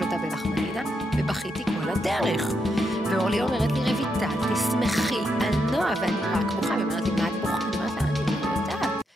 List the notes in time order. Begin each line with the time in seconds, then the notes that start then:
Already playing: A3 C#4 E4 B4 G#5 C#6
0.01 C#4 G#4 A4, closed hi-hat, muted conga, cabasa
0.18 cabasa
0.30 cabasa
0.45 closed hi-hat, high conga, cabasa
0.57 snare, closed hi-hat, muted conga, cabasa
0.72 muted clean electric guitar stroke, cabasa
0.84 C#4 G#4 A4, cabasa
1.00 closed hi-hat, muted conga, cabasa
1.12 closed hi-hat, high conga, low conga, cabasa
1.27 muted clean electric guitar stroke, closed hi-hat, cabasa
1.39 muted clean electric guitar stroke, cabasa
1.54 muted clean electric guitar stroke, closed hi-hat, muted conga, cabasa
1.67 muted clean electric guitar stroke, snare, closed hi-hat, cabasa
1.82 C#4 G#4 B4, closed hi-hat, cabasa
1.95 muted conga, high conga, cabasa
2.09 muted clean electric guitar stroke, closed hi-hat, cabasa
2.21 A2 A3 B3 D4 E4 G4 A4 B4 D5, closed hi-hat, cabasa
2.38 cabasa
2.50 muted conga, cabasa
2.65 closed hi-hat, high conga, cabasa
2.78 snare, closed hi-hat, cabasa
2.92 muted clean electric guitar stroke, muted conga, cabasa
3.04 A2 B3 E4 G4 A4, cabasa
3.19 closed hi-hat, cabasa
3.32 closed hi-hat, high conga, cabasa
3.47 muted clean electric guitar stroke, closed hi-hat, muted conga, cabasa
3.59 muted clean electric guitar stroke, low conga, cabasa
3.74 muted clean electric guitar stroke, closed hi-hat, cabasa
3.86 muted clean electric guitar stroke, snare, closed hi-hat, muted conga, cabasa
4.01 A2 B3 E4 G4 A4, closed hi-hat, cabasa
4.14 high conga, cabasa
4.29 muted clean electric guitar stroke, closed hi-hat, cabasa
4.41 A2 B3 E4 G4 A4, closed hi-hat, muted conga, cabasa
4.58 cabasa
4.70 cabasa
4.85 closed hi-hat, muted conga, high conga, cabasa
4.97 snare, closed hi-hat, cabasa
5.12 muted clean electric guitar stroke, cabasa
5.24 A2 B3 E4 G4 A4 C#5, cabasa
5.40 D5, closed hi-hat, muted conga, cabasa
5.52 E5, closed hi-hat, high conga, low conga, cabasa
5.67 muted clean electric guitar stroke, closed hi-hat, cabasa
5.79 F#5, muted clean electric guitar stroke, muted conga, cabasa
5.94 muted clean electric guitar stroke, closed hi-hat, cabasa
6.06 G5, muted clean electric guitar stroke, snare, closed hi-hat, cabasa
6.21 A2 B3 E4 G4 A4, closed hi-hat, cabasa
6.35 B5, muted conga, high conga, cabasa
6.49 muted clean electric guitar stroke, closed hi-hat, cabasa
6.61 A3 C#4 E4 G#4 A4 B4 C#5 G#5, closed hi-hat, cabasa
6.78 cabasa
6.90 muted conga, cabasa
7.05 closed hi-hat, high conga, cabasa
7.17 snare, closed hi-hat, cabasa
7.32 muted clean electric guitar stroke, cabasa
7.44 C#4 G#4 A4, muted conga, cabasa
7.61 closed hi-hat, cabasa
7.73 closed hi-hat, high conga, cabasa
7.87 muted clean electric guitar stroke, closed hi-hat, muted conga, cabasa
8.00 muted clean electric guitar stroke, low conga, cabasa
8.15 muted clean electric guitar stroke, closed hi-hat, cabasa
8.26 muted clean electric guitar stroke, snare, closed hi-hat, cabasa
8.42 C#4 G#4 A4, closed hi-hat, muted conga, cabasa
8.56 high conga, cabasa
8.70 muted clean electric guitar stroke, closed hi-hat, cabasa
8.82 C#4 G#4 A4, closed hi-hat, muted conga, cabasa
8.98 cabasa